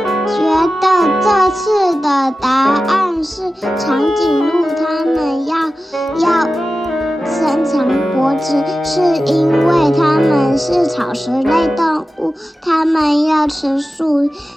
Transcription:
0.03 G#3 C#4 F#4 B4
0.25 G#4
0.58 F#4
1.01 G#3 C#4 F#4 B4
2.65 G#3 C#4 F#4 A#4
3.62 G#3 C#4 F#4 A#4
3.92 A#4
3.98 G#4
4.41 E4
4.63 D#4
5.06 B3
5.93 C#4
6.13 E4
6.23 F3 A#3 D#4 G#4
6.44 D#4
6.57 F4
6.89 D#4
7.18 F3 A#3 C4
7.22 C#4 D#4 E4
7.31 F4
7.87 F#3 G#3 C#4 F#4 A#4
8.21 D#3
9.19 C#3
9.50 A3 D4 G4 B4
10.15 G#3 C#4 F#4 B4
10.50 B2
11.45 G#3 C#4 F#4 B4

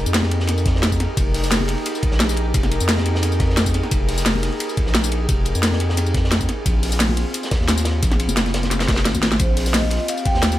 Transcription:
Already playing: D#4 G4 G#4 A#4
0.06 F2, tambourine
0.14 snare, closed hi-hat, ride, tambourine
0.23 snare, high conga
0.31 closed hi-hat, ride
0.40 snare
0.47 snare, closed hi-hat, ride, tambourine
0.58 tambourine
0.66 kick, snare, closed hi-hat, ride
0.75 snare
0.82 snare, closed hi-hat, ride, tambourine
0.92 kick, tambourine
1.00 snare, closed hi-hat, ride
1.17 F1, kick, closed hi-hat, ride, tambourine
1.34 snare, closed hi-hat, open hi-hat, tambourine
1.43 snare, tambourine
1.51 snare, closed hi-hat, ride, tambourine
1.61 high conga
1.68 snare, closed hi-hat, ride
1.78 ride
1.86 closed hi-hat, ride, tambourine
1.95 tambourine
2.02 kick, closed hi-hat, ride
2.12 A#1, snare
2.19 snare, closed hi-hat, ride, tambourine
2.29 snare, tambourine
2.36 closed hi-hat, ride
2.54 F1, kick, closed hi-hat, ride, tambourine
2.63 snare, closed hi-hat
2.71 closed hi-hat, ride, tambourine
2.80 F2, tambourine
2.88 snare, closed hi-hat, ride, tambourine
2.98 snare, high conga
3.06 closed hi-hat, ride
3.15 snare
3.23 snare, closed hi-hat, ride, tambourine
3.32 tambourine
3.40 kick, snare, closed hi-hat, ride
3.50 snare
3.57 snare, closed hi-hat, ride, tambourine
3.66 kick, tambourine
3.74 snare, closed hi-hat, ride
3.83 snare
3.91 F1, kick, closed hi-hat, ride, tambourine
4.09 snare, closed hi-hat, open hi-hat, tambourine
4.18 snare, tambourine
4.25 snare, closed hi-hat, ride, tambourine
4.35 high conga
4.43 snare, closed hi-hat, ride
4.52 ride
4.60 closed hi-hat, ride, tambourine
4.69 tambourine
4.77 kick, closed hi-hat, ride
4.86 A#1, snare
4.95 snare, closed hi-hat, ride, tambourine
5.04 snare, tambourine
5.12 closed hi-hat, ride
5.29 F1, kick, closed hi-hat, ride, tambourine
5.45 closed hi-hat, ride, tambourine
5.55 F2, tambourine
5.63 snare, closed hi-hat, ride, tambourine
5.72 snare, high conga
5.80 closed hi-hat, ride
5.89 snare
5.97 snare, closed hi-hat, ride, tambourine
6.06 tambourine
6.14 kick, snare, closed hi-hat, ride
6.24 snare
6.31 snare, closed hi-hat, ride, tambourine
6.41 kick, tambourine
6.49 C4 F4, snare, closed hi-hat, ride
6.66 A#1, kick, closed hi-hat, ride, tambourine
6.83 snare, closed hi-hat, open hi-hat, tambourine
6.92 snare, tambourine
6.99 snare, closed hi-hat, ride, tambourine
7.09 high conga
7.17 closed hi-hat, ride
7.34 closed hi-hat, ride, tambourine
7.43 snare, tambourine
7.51 kick, snare, closed hi-hat, ride
7.60 D#2, snare
7.68 snare, closed hi-hat, ride, tambourine
7.77 snare, tambourine
7.85 snare, closed hi-hat, ride
8.03 A#1, kick, snare, closed hi-hat, ride, tambourine
8.12 snare, closed hi-hat, ride
8.20 closed hi-hat, ride, tambourine
8.29 F1, tambourine, high conga
8.37 snare, closed hi-hat, ride, tambourine
8.46 snare, closed hi-hat, high conga
8.54 snare, closed hi-hat, ride
8.63 snare, closed hi-hat, high conga
8.71 snare, closed hi-hat, ride, tambourine
8.80 snare, ride, tambourine
8.88 kick, snare, closed hi-hat, ride
8.92 snare, ride
8.96 snare, ride
9.05 G#1, snare, closed hi-hat, ride, tambourine
9.15 kick, tambourine, high conga
9.23 snare, closed hi-hat, ride, tambourine
9.32 snare
9.39 A#1 C5, kick, closed hi-hat, ride, tambourine
9.56 snare, closed hi-hat, open hi-hat, tambourine
9.66 snare, tambourine
9.74 D#5, snare, closed hi-hat, ride, tambourine
9.83 high conga
9.90 G4, snare, closed hi-hat, ride
10.00 ride
10.08 F5, closed hi-hat, ride, tambourine
10.17 tambourine
10.25 G5, kick, closed hi-hat, ride
10.35 D#2, snare
10.42 snare, closed hi-hat, ride, tambourine
10.51 snare, tambourine

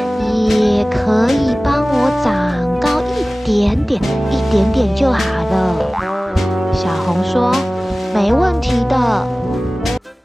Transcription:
Already playing: E2 G3 B3 D4 F#4 A4 D5
0.48 F2 B3, brush sweep, snare, hi-hat pedal
1.28 D4 E4 G4, snare
1.32 A3 B4
1.65 B1, brush sweep
1.71 D4
2.55 B3
2.85 brush sweep, snare, hi-hat pedal
3.66 D2
4.00 C#2 G3 G#3 B3 C#4 E4, brush sweep, snare
4.05 A3 G4
4.85 G3
5.19 A3, brush sweep, snare, hi-hat pedal
5.98 G3, muted upright bass stroke
6.32 F#2 F#3
6.36 A#3 C#4 E4 F#4 G4, brush sweep, snare
7.14 F#3
7.53 brush sweep, snare, hi-hat pedal
7.90 E2
8.28 C#2 A#3
8.64 B1 B3
8.69 brush sweep, snare
9.41 F#3 A3
9.47 B3 D4
9.53 F#4
9.82 A1 B3, brush sweep, snare, hi-hat pedal

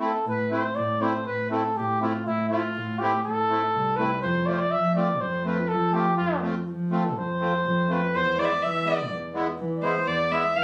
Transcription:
0.00 A3 C4 E4 A4
0.26 A2 B4
0.50 A3 C4 E4 C5
0.76 A2 D5
1.00 A3 C4 E4 C5
1.26 A2 B4
1.49 A3 C4 E4 A4
1.77 A2 G4
2.00 A3 C4 E4 F4
2.26 A2 E4
2.49 A3 C4 E4 F4
2.75 A2
2.99 A3 C4 E4 G4
3.23 A2 A4
3.49 A3 C4 E4
3.74 C2
3.96 A3 C4 E4 B4
4.22 F2 C5
4.46 A3 C4 F4 D5
4.53 C5
4.59 D5
4.71 F3 E5
4.95 A3 C4 F4 D5
5.21 F2 C5
5.44 A3 C4 F4 B4
5.68 F3 A4
5.93 A3 C4 F4 G4
6.17 F2 F4
6.41 A3 C4 F4
6.69 F3
6.90 A3 C4 F4 A4
7.17 F2 C5
7.40 A3 C4 F4
7.65 F2
7.88 A3 C4 F4
7.92 B4
8.15 E2 C5
8.37 G#3 B3 E4 D5
8.45 E5
8.50 D5
8.62 E3 E5
8.85 G#3 B3 E4 D5
9.11 E2
9.34 G#3 B3 E4
9.58 E3
9.77 D5
9.82 G#3 B3 E4 C5
10.07 E2 D5
10.30 G#3 B3 E4 E5
10.55 E3 F5

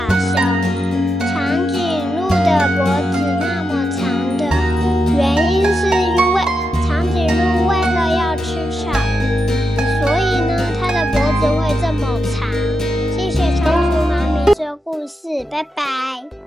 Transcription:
Already playing: F#4
0.08 F#2 F#3 A#3 C#4 G#4 F#5
0.36 A#3 C#4 G#4 A#5
0.62 F#3 A#3 C#4 G#4
0.91 A#3 C#4 G#4
1.20 F#3 A#3 C#4 G#4 F#5
1.46 A#3 C#4 G#4
1.74 F#3 A#3 C#4 G#4
2.29 F#2 F#3 A#3 C#4 G#4 F5
2.56 A#3 C#4 G#4 F#5
2.86 F#3 A#3 C#4 G#4
3.12 A#3 C#4 G#4 F5
3.41 F#3 A#3 C#4 G#4 F#5
3.69 A#3 C#4 G#4
3.97 F#3 A#3 C#4 G#4
4.51 D#2 D#3 A#3 D#4 F#4 A#5
4.80 A#3 D#4 F#4
5.06 D#3 A#3 D#4 F#4
5.34 A#3 D#4 F#4 A#5
5.60 D#3 A#3 D#4 F#4
5.64 G#5
5.88 A#3 D#4 F#4 A#5
6.17 D#3 A#3 D#4 F#4 C#6
6.47 C6
6.73 D#2 D#3 A#3 D#4 F#4
7.01 A#3 D#4 F#4
7.28 D#3 A#3 D#4 F#4 A#5
7.56 A#3 D#4 F#4
7.82 D#3 A#3 D#4 F#4 F#5
8.10 A#3 D#4 F#4
8.38 D#3 A#3 D#4 F#4
8.93 G#1 G#3 C4 D#4 A#4 G#5
9.20 C4 D#4 A#4
9.48 G#3 C4 D#4 A#4
9.76 C4 D#4 A#4 G#5
10.02 G#3 C4 D#4 A#4
10.07 F#5
10.31 C4 D#4 A#4
10.58 G#3 C4 D#4 A#4
10.89 G#5
11.13 G#1 G#3 C4 D#4 A#4 C6
11.41 C4 D#4 A#4
11.69 G#3 C4 D#4 A#4
11.98 C4 D#4 A#4
12.23 G#3 C4 D#4 A#4
12.52 C4 D#4 A#4
12.79 G#3 C4 D#4 A#4
13.34 C#2 C#3 F3 G#3 C4 F4
13.63 G#3 C4 F4 C#5
13.91 F3 G#3 C4 F4
14.18 G#3 C4 F4
14.47 G#4 F5

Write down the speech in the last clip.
熊。长颈鹿的脖子那么长的原因，是因为长颈鹿为了要吃草，所以呢，它的脖子会这么长。谢谢双 Q 妈咪说故事，拜拜。